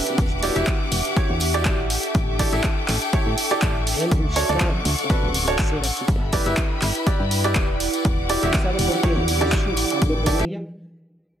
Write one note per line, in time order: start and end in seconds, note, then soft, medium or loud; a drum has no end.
0.00 6.78 D4 medium
0.00 1.87 G4 medium
0.00 0.73 B4 medium
0.00 4.91 E5 medium
0.00 1.88 F#5 medium
0.00 1.88 D6 medium
0.06 closed hi-hat medium
0.06 tambourine medium
0.18 0.51 E1 loud
0.18 kick loud
0.18 closed hi-hat medium
0.18 tambourine soft
0.31 2.79 G4 medium
0.43 0.54 E4 medium
0.43 0.54 F#4 medium
0.43 0.54 G4 medium
0.43 0.54 D5 loud
0.43 open hi-hat loud
0.43 tambourine loud
0.56 0.64 E1 medium
0.56 0.69 E4 loud
0.56 0.69 F#4 medium
0.56 0.69 G4 medium
0.56 0.69 E5 loud
0.56 closed hi-hat medium
0.56 tambourine medium
0.67 kick loud
0.67 clap loud
0.67 closed hi-hat medium
0.79 1.90 F#5 medium
0.92 1.02 E1 loud
0.92 open hi-hat loud
0.92 tambourine loud
1.05 closed hi-hat medium
1.05 tambourine medium
1.16 1.31 E4 medium
1.16 1.31 F#4 medium
1.16 1.31 G4 medium
1.16 1.31 C#5 medium
1.16 kick loud
1.16 closed hi-hat medium
1.16 tambourine soft
1.30 1.67 E2 loud
1.40 open hi-hat loud
1.40 tambourine loud
1.54 1.77 E4 medium
1.54 1.76 F#4 medium
1.54 1.76 G4 medium
1.54 1.77 D5 medium
1.54 closed hi-hat medium
1.54 tambourine medium
1.65 1.98 A1 loud
1.65 kick loud
1.65 clap loud
1.65 closed hi-hat medium
1.65 tambourine soft
1.90 4.09 A4 medium
1.90 4.09 G5 medium
1.90 4.09 D6 medium
1.90 open hi-hat loud
1.90 tambourine loud
2.03 closed hi-hat medium
2.03 tambourine medium
2.14 2.47 A1 loud
2.14 kick loud
2.14 closed hi-hat medium
2.14 tambourine soft
2.20 6.78 A4 medium
2.39 2.51 E4 medium
2.39 2.51 G4 medium
2.39 2.51 A4 medium
2.39 2.51 D5 loud
2.39 kick medium
2.39 open hi-hat loud
2.39 tambourine loud
2.53 2.61 A1 medium
2.53 2.66 E4 loud
2.53 2.66 G4 medium
2.53 2.66 A4 medium
2.53 2.66 E5 loud
2.53 closed hi-hat medium
2.53 tambourine medium
2.64 kick loud
2.64 clap loud
2.64 closed hi-hat medium
2.88 2.98 A1 loud
2.88 4.12 G5 medium
2.88 clap medium
2.88 open hi-hat loud
2.88 tambourine loud
3.01 closed hi-hat medium
3.01 tambourine medium
3.13 3.28 E4 medium
3.13 3.28 G4 medium
3.13 3.28 A4 medium
3.13 3.28 C#5 medium
3.13 kick loud
3.13 closed hi-hat medium
3.13 tambourine soft
3.26 3.35 A2 loud
3.38 open hi-hat loud
3.38 tambourine loud
3.51 3.73 E4 medium
3.51 3.73 G4 medium
3.51 3.73 A4 medium
3.51 3.73 D5 loud
3.51 closed hi-hat medium
3.51 tambourine medium
3.62 3.95 A1 medium
3.62 kick loud
3.62 clap loud
3.62 closed hi-hat medium
3.87 open hi-hat loud
3.87 tambourine medium
4.00 closed hi-hat medium
4.00 tambourine medium
4.11 4.44 D2 loud
4.11 6.06 F#5 medium
4.11 6.06 C#6 medium
4.11 6.06 D6 medium
4.11 kick loud
4.11 closed hi-hat medium
4.36 4.47 D4 loud
4.36 4.47 F#4 medium
4.36 4.47 A4 medium
4.36 4.47 C#5 loud
4.36 open hi-hat loud
4.36 tambourine medium
4.49 4.58 D2 medium
4.49 4.63 D4 loud
4.49 4.63 F#4 medium
4.49 4.63 A4 medium
4.49 4.63 D5 loud
4.49 closed hi-hat medium
4.49 tambourine medium
4.60 kick loud
4.60 clap loud
4.60 closed hi-hat medium
4.60 tambourine soft
4.85 4.95 D2 loud
4.85 open hi-hat medium
4.85 tambourine medium
4.98 6.08 F#5 medium
4.98 closed hi-hat medium
4.98 tambourine medium
5.10 5.25 D4 medium
5.10 5.25 F#4 medium
5.10 5.25 A4 medium
5.10 5.25 B4 loud
5.10 kick loud
5.10 closed hi-hat medium
5.23 5.61 D1 loud
5.34 open hi-hat loud
5.34 tambourine loud
5.47 5.70 D4 medium
5.47 5.70 F#4 medium
5.47 5.70 A4 medium
5.47 5.70 C#5 medium
5.47 closed hi-hat medium
5.47 tambourine medium
5.58 5.91 A1 loud
5.58 kick loud
5.58 clap loud
5.58 closed hi-hat medium
5.58 tambourine soft
5.84 open hi-hat loud
5.84 tambourine loud
5.97 closed hi-hat medium
5.97 tambourine medium
6.07 6.41 G1 loud
6.07 10.45 E4 medium
6.07 7.79 G4 medium
6.07 7.79 E5 medium
6.07 7.79 B5 medium
6.07 kick loud
6.07 closed hi-hat medium
6.07 tambourine soft
6.32 6.44 E4 medium
6.32 6.44 G4 medium
6.32 6.44 B4 medium
6.32 6.44 D5 loud
6.32 kick medium
6.32 open hi-hat loud
6.32 tambourine medium
6.38 8.60 B4 medium
6.46 6.55 G1 medium
6.46 6.59 E4 medium
6.46 6.59 G4 medium
6.46 6.59 B4 medium
6.46 6.59 E5 loud
6.46 closed hi-hat medium
6.46 tambourine medium
6.50 10.45 D5 medium
6.57 kick loud
6.57 clap loud
6.57 closed hi-hat medium
6.82 6.92 G1 loud
6.82 clap medium
6.82 open hi-hat medium
6.82 tambourine medium
6.86 7.80 G5 medium
6.95 closed hi-hat medium
6.95 tambourine medium
7.07 7.21 E4 medium
7.07 7.21 G4 medium
7.07 7.21 B4 medium
7.07 7.21 D5 medium
7.07 kick loud
7.07 closed hi-hat medium
7.20 7.57 G2 loud
7.31 open hi-hat loud
7.31 tambourine medium
7.44 7.67 E4 medium
7.44 7.67 G4 medium
7.44 7.67 B4 medium
7.44 7.67 D5 loud
7.44 closed hi-hat medium
7.44 tambourine medium
7.55 7.88 E1 loud
7.55 kick loud
7.55 clap loud
7.55 closed hi-hat medium
7.55 tambourine soft
7.80 9.75 G4 medium
7.80 9.75 F#5 medium
7.80 10.45 D6 medium
7.80 open hi-hat medium
7.80 tambourine loud
7.88 10.45 G4 medium
7.94 closed hi-hat medium
7.94 tambourine medium
8.05 8.37 E1 loud
8.05 9.77 F#5 medium
8.05 kick loud
8.05 closed hi-hat medium
8.05 tambourine soft
8.29 8.41 E4 loud
8.29 8.41 F#4 medium
8.29 8.41 G4 medium
8.29 8.41 D5 loud
8.29 open hi-hat loud
8.29 tambourine medium
8.43 8.51 E1 medium
8.43 8.56 E4 loud
8.43 8.56 F#4 medium
8.43 8.56 G4 medium
8.43 8.56 E5 loud
8.43 closed hi-hat medium
8.43 tambourine medium
8.54 kick loud
8.54 clap loud
8.54 closed hi-hat medium
8.79 8.89 E1 loud
8.79 open hi-hat medium
8.79 tambourine medium
8.92 closed hi-hat medium
8.92 tambourine medium
9.03 9.18 E4 medium
9.03 9.18 F#4 medium
9.03 9.18 G4 medium
9.03 9.18 C#5 medium
9.03 kick loud
9.03 closed hi-hat medium
9.17 9.54 E2 loud
9.28 open hi-hat loud
9.28 tambourine medium
9.41 9.63 E4 medium
9.41 9.63 F#4 medium
9.41 9.63 G4 medium
9.41 9.63 D5 loud
9.41 closed hi-hat medium
9.41 tambourine medium
9.52 9.85 A1 loud
9.52 kick loud
9.52 clap loud
9.52 closed hi-hat medium
9.52 tambourine soft
9.77 10.45 A4 medium
9.77 10.45 G5 medium
9.77 open hi-hat medium
9.77 tambourine medium
9.87 10.45 A4 medium
9.87 closed hi-hat medium
9.91 tambourine soft
10.02 10.34 A1 loud
10.02 kick loud
10.02 closed hi-hat medium
10.02 tambourine soft
10.26 10.38 E4 medium
10.26 10.38 G4 medium
10.26 10.38 A4 medium
10.26 10.38 D5 loud
10.26 kick medium
10.26 open hi-hat loud
10.26 tambourine loud
10.39 10.45 A1 loud
10.39 10.45 E4 loud
10.39 10.45 G4 medium
10.39 10.45 A4 medium
10.39 10.45 E5 loud
10.39 closed hi-hat medium
10.39 tambourine soft